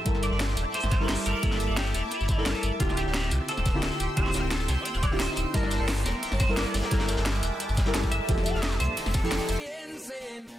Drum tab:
HH |x-x-x-x-x-x-x-x-|xxx-x-x-x-x-x-x-|x-x-x-x-x-x-x-x-|x-x-x-x-x-x-x-x-|
TB |--x--xx--xx--xx-|-xx--xx--xx--xx-|--x--xx--xx--xx-|--x--xx--xx--xx-|
SD |-ooooo---oooo---|-o--o-o---ooo---|-ooooo---oooo---|ooo-o-o---ooo---|
BD |o---------o-----|o---------o-----|o---------o-----|o---------o-----|

HH |x-x-x-x-x-x-x-xx|xxxxx-x-x-xxx-x-|x-x-x-x-x-x-x-x-|
TB |--x--xx--xx--xx-|--x--xx--xx--xx-|--x--xx--xx--xx-|
SD |-oooooo--oooo-oo|ooooo-----ooo---|-ooooo---oooo---|
BD |o---------o-----|o---------o--o--|o---------o-----|